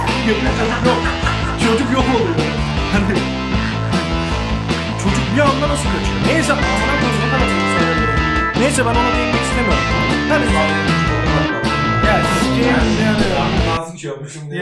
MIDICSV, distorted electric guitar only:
0, 0, Header, 1, 3, 480
1, 0, Start_track
1, 0, Key_signature, 0, "minor"
1, 0, Tempo, 385604
1, 579, Time_signature, 4, 2, 24, 8
1, 17143, End_track
2, 0, Start_track
2, 0, Title_t, "Distorted electric guitar"
2, 0, Program_c, 0, 30
2, 83, Note_on_c, 0, 60, 90
2, 84, Note_on_c, 0, 48, 79
2, 562, Note_off_c, 0, 48, 0
2, 563, Note_off_c, 0, 60, 0
2, 567, Note_on_c, 0, 45, 83
2, 591, Note_on_c, 0, 57, 98
2, 796, Note_off_c, 0, 45, 0
2, 810, Note_on_c, 0, 45, 73
2, 816, Note_off_c, 0, 57, 0
2, 1005, Note_off_c, 0, 45, 0
2, 1052, Note_on_c, 0, 52, 85
2, 1071, Note_on_c, 0, 64, 97
2, 1525, Note_off_c, 0, 52, 0
2, 1535, Note_off_c, 0, 64, 0
2, 1535, Note_on_c, 0, 45, 88
2, 1544, Note_on_c, 0, 57, 96
2, 1745, Note_off_c, 0, 45, 0
2, 1760, Note_on_c, 0, 45, 66
2, 1771, Note_off_c, 0, 57, 0
2, 1958, Note_off_c, 0, 45, 0
2, 2000, Note_on_c, 0, 52, 81
2, 2021, Note_on_c, 0, 64, 89
2, 2238, Note_off_c, 0, 52, 0
2, 2245, Note_on_c, 0, 45, 70
2, 2249, Note_off_c, 0, 64, 0
2, 2440, Note_off_c, 0, 45, 0
2, 2480, Note_on_c, 0, 48, 94
2, 2495, Note_on_c, 0, 60, 93
2, 2718, Note_off_c, 0, 48, 0
2, 2725, Note_off_c, 0, 60, 0
2, 2727, Note_on_c, 0, 45, 66
2, 2921, Note_off_c, 0, 45, 0
2, 2962, Note_on_c, 0, 50, 90
2, 2971, Note_on_c, 0, 62, 106
2, 3430, Note_on_c, 0, 43, 100
2, 3438, Note_off_c, 0, 50, 0
2, 3443, Note_off_c, 0, 62, 0
2, 3451, Note_on_c, 0, 55, 104
2, 3672, Note_off_c, 0, 43, 0
2, 3682, Note_on_c, 0, 45, 68
2, 3683, Note_off_c, 0, 55, 0
2, 3877, Note_off_c, 0, 45, 0
2, 3915, Note_on_c, 0, 48, 77
2, 3925, Note_on_c, 0, 60, 95
2, 4384, Note_off_c, 0, 48, 0
2, 4389, Note_on_c, 0, 45, 90
2, 4399, Note_off_c, 0, 60, 0
2, 4408, Note_on_c, 0, 57, 96
2, 4627, Note_off_c, 0, 45, 0
2, 4640, Note_off_c, 0, 57, 0
2, 4642, Note_on_c, 0, 45, 74
2, 4837, Note_off_c, 0, 45, 0
2, 4876, Note_on_c, 0, 52, 88
2, 4888, Note_on_c, 0, 64, 102
2, 5347, Note_off_c, 0, 52, 0
2, 5352, Note_on_c, 0, 45, 87
2, 5353, Note_off_c, 0, 64, 0
2, 5358, Note_on_c, 0, 57, 101
2, 5588, Note_off_c, 0, 45, 0
2, 5596, Note_off_c, 0, 57, 0
2, 5603, Note_on_c, 0, 45, 72
2, 5797, Note_off_c, 0, 45, 0
2, 5829, Note_on_c, 0, 52, 84
2, 5843, Note_on_c, 0, 64, 86
2, 6060, Note_off_c, 0, 52, 0
2, 6065, Note_on_c, 0, 45, 73
2, 6078, Note_off_c, 0, 64, 0
2, 6268, Note_off_c, 0, 45, 0
2, 6306, Note_on_c, 0, 48, 97
2, 6327, Note_on_c, 0, 60, 109
2, 6549, Note_off_c, 0, 48, 0
2, 6556, Note_on_c, 0, 45, 70
2, 6560, Note_off_c, 0, 60, 0
2, 6754, Note_off_c, 0, 45, 0
2, 6776, Note_on_c, 0, 50, 89
2, 6791, Note_on_c, 0, 62, 105
2, 7264, Note_on_c, 0, 43, 81
2, 7265, Note_off_c, 0, 50, 0
2, 7272, Note_off_c, 0, 62, 0
2, 7287, Note_on_c, 0, 55, 103
2, 7743, Note_on_c, 0, 48, 80
2, 7749, Note_off_c, 0, 43, 0
2, 7758, Note_on_c, 0, 60, 92
2, 7761, Note_off_c, 0, 55, 0
2, 7972, Note_off_c, 0, 48, 0
2, 7977, Note_on_c, 0, 50, 87
2, 7991, Note_off_c, 0, 60, 0
2, 7996, Note_on_c, 0, 62, 89
2, 8225, Note_off_c, 0, 50, 0
2, 8230, Note_on_c, 0, 45, 88
2, 8235, Note_off_c, 0, 62, 0
2, 8243, Note_on_c, 0, 57, 109
2, 8706, Note_off_c, 0, 45, 0
2, 8711, Note_on_c, 0, 50, 89
2, 8717, Note_off_c, 0, 57, 0
2, 8722, Note_on_c, 0, 62, 94
2, 9185, Note_on_c, 0, 55, 80
2, 9193, Note_off_c, 0, 50, 0
2, 9199, Note_off_c, 0, 62, 0
2, 9209, Note_on_c, 0, 67, 110
2, 9671, Note_off_c, 0, 55, 0
2, 9682, Note_on_c, 0, 52, 84
2, 9683, Note_off_c, 0, 67, 0
2, 9696, Note_on_c, 0, 64, 102
2, 9919, Note_off_c, 0, 52, 0
2, 9926, Note_off_c, 0, 64, 0
2, 9930, Note_on_c, 0, 45, 75
2, 10123, Note_off_c, 0, 45, 0
2, 10165, Note_on_c, 0, 51, 90
2, 10173, Note_on_c, 0, 63, 105
2, 10401, Note_off_c, 0, 51, 0
2, 10405, Note_off_c, 0, 63, 0
2, 10627, Note_on_c, 0, 50, 86
2, 10637, Note_on_c, 0, 62, 109
2, 10872, Note_off_c, 0, 50, 0
2, 10877, Note_off_c, 0, 62, 0
2, 10878, Note_on_c, 0, 45, 80
2, 11077, Note_off_c, 0, 45, 0
2, 11125, Note_on_c, 0, 55, 104
2, 11132, Note_on_c, 0, 67, 105
2, 11600, Note_on_c, 0, 48, 81
2, 11602, Note_off_c, 0, 55, 0
2, 11606, Note_off_c, 0, 67, 0
2, 11608, Note_on_c, 0, 60, 100
2, 11836, Note_off_c, 0, 48, 0
2, 11841, Note_on_c, 0, 45, 74
2, 11844, Note_off_c, 0, 60, 0
2, 12040, Note_off_c, 0, 45, 0
2, 12078, Note_on_c, 0, 45, 90
2, 12082, Note_on_c, 0, 57, 111
2, 12560, Note_off_c, 0, 45, 0
2, 12562, Note_off_c, 0, 57, 0
2, 12572, Note_on_c, 0, 50, 105
2, 12584, Note_on_c, 0, 62, 109
2, 13046, Note_on_c, 0, 55, 103
2, 13047, Note_off_c, 0, 50, 0
2, 13047, Note_on_c, 0, 67, 114
2, 13053, Note_off_c, 0, 62, 0
2, 13507, Note_on_c, 0, 52, 98
2, 13524, Note_on_c, 0, 64, 93
2, 13525, Note_off_c, 0, 55, 0
2, 13526, Note_off_c, 0, 67, 0
2, 13753, Note_off_c, 0, 52, 0
2, 13758, Note_on_c, 0, 45, 77
2, 13764, Note_off_c, 0, 64, 0
2, 13960, Note_off_c, 0, 45, 0
2, 14023, Note_on_c, 0, 51, 91
2, 14038, Note_on_c, 0, 63, 105
2, 14254, Note_off_c, 0, 51, 0
2, 14261, Note_off_c, 0, 63, 0
2, 14502, Note_on_c, 0, 50, 95
2, 14521, Note_on_c, 0, 62, 115
2, 14734, Note_off_c, 0, 50, 0
2, 14743, Note_off_c, 0, 62, 0
2, 14752, Note_on_c, 0, 45, 81
2, 14938, Note_off_c, 0, 45, 0
2, 14979, Note_on_c, 0, 50, 111
2, 14986, Note_on_c, 0, 62, 103
2, 15213, Note_off_c, 0, 50, 0
2, 15216, Note_off_c, 0, 62, 0
2, 15221, Note_on_c, 0, 45, 91
2, 15242, Note_on_c, 0, 57, 113
2, 15453, Note_off_c, 0, 45, 0
2, 15458, Note_on_c, 0, 48, 95
2, 15462, Note_off_c, 0, 57, 0
2, 15467, Note_on_c, 0, 60, 101
2, 15922, Note_off_c, 0, 48, 0
2, 15927, Note_on_c, 0, 45, 90
2, 15937, Note_off_c, 0, 60, 0
2, 15956, Note_on_c, 0, 52, 106
2, 15971, Note_on_c, 0, 57, 103
2, 16153, Note_off_c, 0, 57, 0
2, 16158, Note_on_c, 0, 57, 74
2, 16207, Note_off_c, 0, 52, 0
2, 16212, Note_on_c, 0, 52, 63
2, 16413, Note_off_c, 0, 45, 0
2, 16418, Note_on_c, 0, 45, 85
2, 16437, Note_off_c, 0, 52, 0
2, 16442, Note_on_c, 0, 52, 79
2, 16458, Note_off_c, 0, 57, 0
2, 16463, Note_on_c, 0, 57, 95
2, 16631, Note_off_c, 0, 57, 0
2, 16636, Note_on_c, 0, 57, 81
2, 16670, Note_off_c, 0, 52, 0
2, 16675, Note_on_c, 0, 52, 65
2, 16856, Note_off_c, 0, 45, 0
2, 16861, Note_on_c, 0, 45, 93
2, 16878, Note_off_c, 0, 52, 0
2, 16893, Note_on_c, 0, 52, 105
2, 16916, Note_off_c, 0, 57, 0
2, 16921, Note_on_c, 0, 57, 112
2, 17103, Note_off_c, 0, 57, 0
2, 17142, Note_off_c, 0, 52, 0
2, 17143, Note_off_c, 0, 45, 0
2, 17143, End_track
3, 0, Start_track
3, 0, Title_t, "Muted distorted electric guitar strokes"
3, 10418, Note_on_c, 9, 29, 58
3, 10543, Note_off_c, 9, 29, 0
3, 14261, Note_on_c, 9, 29, 62
3, 14385, Note_off_c, 9, 29, 0
3, 17143, End_track
0, 0, End_of_file